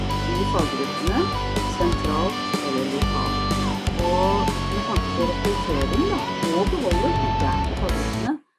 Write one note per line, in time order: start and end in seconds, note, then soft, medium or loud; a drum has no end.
0.00 0.64 G1 loud
0.00 0.10 D4 medium
0.09 0.33 G2 medium
0.09 0.33 D3 loud
0.09 0.34 G3 medium
0.09 0.34 B3 loud
0.09 0.34 D4 loud
0.09 0.60 B4 loud
0.09 crash medium
0.33 0.57 G2 medium
0.33 0.57 D3 medium
0.33 0.58 G3 medium
0.33 0.58 B3 medium
0.33 0.59 D4 medium
0.33 crash medium
0.57 0.82 G2 medium
0.57 0.81 D3 loud
0.57 0.83 G3 loud
0.57 0.83 B3 loud
0.57 0.84 D4 loud
0.57 1.05 D5 loud
0.57 snare loud
0.57 crash medium
0.82 1.04 G2 medium
0.82 1.05 D3 medium
0.82 1.06 G3 medium
0.82 1.06 B3 medium
0.82 1.06 D4 medium
0.82 crash medium
0.96 snare soft
1.06 1.29 G2 medium
1.06 1.27 G2 medium
1.06 1.29 D3 loud
1.06 1.30 G3 loud
1.06 1.30 B3 loud
1.06 1.31 D4 loud
1.06 1.31 D5 loud
1.06 kick loud
1.06 crash medium
1.30 1.71 G1 medium
1.30 1.53 G2 medium
1.30 1.54 D3 medium
1.30 1.55 G3 loud
1.30 1.55 B3 loud
1.30 1.55 D4 loud
1.30 crash medium
1.35 1.83 B4 loud
1.55 1.78 G2 loud
1.55 1.79 D3 loud
1.55 1.79 G3 loud
1.55 1.79 B3 loud
1.55 1.79 D4 loud
1.55 snare loud
1.55 crash medium
1.79 1.90 G1 loud
1.79 2.02 G2 medium
1.79 2.03 D3 medium
1.79 2.03 G3 medium
1.79 2.04 B3 medium
1.79 2.04 D4 medium
1.79 crash medium
1.84 2.28 C#5 loud
1.92 2.02 G1 medium
1.92 kick medium
2.03 2.24 G1 loud
2.03 2.26 G2 medium
2.03 2.26 D3 medium
2.03 2.27 G3 medium
2.03 2.27 B3 loud
2.03 2.27 D4 loud
2.03 kick loud
2.03 crash medium
2.27 2.50 G2 medium
2.27 2.50 D3 medium
2.27 2.51 G3 medium
2.27 2.51 B3 loud
2.27 2.51 D4 loud
2.27 crash medium
2.32 2.76 D5 medium
2.51 2.75 G2 loud
2.51 2.75 D3 loud
2.51 2.75 G3 loud
2.51 2.76 B3 loud
2.51 2.76 D4 loud
2.51 snare loud
2.51 crash medium
2.76 2.99 G2 medium
2.76 3.00 D3 medium
2.76 3.00 G3 medium
2.76 3.01 B3 loud
2.76 3.01 D4 loud
2.76 crash medium
2.90 snare soft
3.00 3.70 G1 medium
3.00 3.23 G2 medium
3.00 3.24 D3 loud
3.00 3.24 G3 loud
3.00 3.24 B3 loud
3.00 3.25 D4 loud
3.00 3.71 D5 loud
3.00 kick loud
3.00 crash medium
3.24 3.47 G2 medium
3.24 3.48 D3 medium
3.24 3.48 G3 medium
3.24 3.49 B3 medium
3.24 3.50 D4 loud
3.24 crash medium
3.49 3.72 G2 medium
3.49 3.72 D3 medium
3.49 3.72 G3 loud
3.49 3.73 B3 loud
3.49 3.73 D4 loud
3.49 snare loud
3.49 crash medium
3.73 3.96 G2 medium
3.73 3.97 D3 medium
3.73 3.97 G3 medium
3.73 3.97 B3 medium
3.73 3.97 D4 medium
3.73 crash medium
3.87 3.97 F1 medium
3.87 kick loud
3.98 4.77 F#1 loud
3.98 4.22 F#2 medium
3.98 4.21 C#3 medium
3.98 4.23 F#3 loud
3.98 4.23 A3 medium
3.98 4.23 C#4 loud
3.98 4.50 A4 medium
3.98 kick loud
3.98 crash medium
4.22 4.45 F#2 medium
4.22 4.45 C#3 medium
4.22 4.46 F#3 medium
4.22 4.47 A3 medium
4.22 4.47 C#4 medium
4.22 crash medium
4.46 4.70 F#2 loud
4.46 4.70 C#3 loud
4.46 4.71 F#3 loud
4.46 4.72 A3 loud
4.46 4.72 C#4 loud
4.46 4.95 C#5 loud
4.46 snare loud
4.46 crash medium
4.70 4.94 F#2 medium
4.70 4.95 C#3 medium
4.70 4.95 F#3 medium
4.70 4.96 A3 medium
4.70 4.96 C#4 loud
4.70 crash medium
4.95 5.19 F#2 medium
4.95 5.16 F#2 loud
4.95 5.19 C#3 loud
4.95 5.20 F#3 loud
4.95 5.21 A3 loud
4.95 5.21 C#4 loud
4.95 5.21 C#5 medium
4.95 kick loud
4.95 crash medium
5.20 5.60 F#1 medium
5.20 5.43 F#2 medium
5.20 5.43 C#3 medium
5.20 5.43 F#3 medium
5.20 5.45 A3 medium
5.20 5.45 C#4 loud
5.20 5.66 B4 loud
5.20 crash soft
5.44 5.67 F#2 medium
5.44 5.68 C#3 medium
5.44 5.68 F#3 loud
5.44 5.69 A3 loud
5.44 5.69 C#4 loud
5.44 snare loud
5.44 crash medium
5.68 5.79 F#1 loud
5.68 5.92 F#2 medium
5.68 5.92 C#3 medium
5.68 5.93 F#3 medium
5.68 5.93 A3 medium
5.68 5.93 C#4 medium
5.68 6.15 C#5 loud
5.68 crash medium
5.81 5.91 F#1 medium
5.81 kick medium
5.93 6.13 F#1 loud
5.93 6.16 F#2 loud
5.93 6.16 C#3 loud
5.93 6.17 F#3 loud
5.93 6.17 A3 loud
5.93 6.17 C#4 loud
5.93 kick loud
5.93 crash medium
6.17 6.40 F#2 medium
6.17 6.41 C#3 medium
6.17 6.42 F#3 medium
6.17 6.42 A3 medium
6.17 6.42 C#4 medium
6.17 6.63 B4 medium
6.17 crash medium
6.42 6.65 F#2 medium
6.42 6.66 C#3 loud
6.42 6.66 F#3 loud
6.42 6.66 A3 loud
6.42 6.67 C#4 loud
6.42 snare loud
6.42 crash medium
6.66 6.89 F#2 medium
6.66 6.90 C#3 loud
6.66 6.90 F#3 medium
6.66 6.90 A3 loud
6.66 6.90 C#4 loud
6.66 kick medium
6.66 crash medium
6.80 snare soft
6.90 7.60 F#1 medium
6.90 7.13 F#2 medium
6.90 7.14 C#3 medium
6.90 7.14 F#3 loud
6.90 7.15 A3 loud
6.90 7.15 C#4 loud
6.90 7.60 A4 loud
6.90 kick loud
6.90 snare medium
7.15 7.38 F#2 medium
7.15 7.39 C#3 medium
7.15 7.39 F#3 medium
7.15 7.39 A3 medium
7.15 7.40 C#4 medium
7.15 high tom medium
7.39 7.62 F#2 loud
7.39 7.63 C#3 loud
7.39 7.63 F#3 medium
7.39 7.64 A3 medium
7.39 7.64 C#4 loud
7.39 mid tom medium
7.52 mid tom medium
7.63 7.86 F#2 medium
7.63 7.87 C#3 medium
7.63 7.87 F#3 medium
7.63 7.87 A3 medium
7.63 7.87 C#4 loud
7.63 floor tom loud
7.77 7.87 G1 medium
7.77 floor tom loud
7.88 8.08 A1 loud
7.88 8.12 A2 medium
7.88 8.12 E3 medium
7.88 8.12 A3 loud
7.88 8.12 C#4 loud
7.88 8.13 E4 loud
7.88 kick loud
7.88 crash loud
8.12 8.28 A2 medium
8.12 8.28 A2 loud
8.12 8.28 E3 medium
8.12 8.28 A3 medium
8.12 8.28 C#4 medium
8.12 8.28 E4 medium
8.12 muted clean electric guitar stroke soft
8.12 ride medium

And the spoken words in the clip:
i faggruppene, sentralt eller lokalt. Og med tanke på rekruttering da, og beholde, tenker jeg, i faggruppene,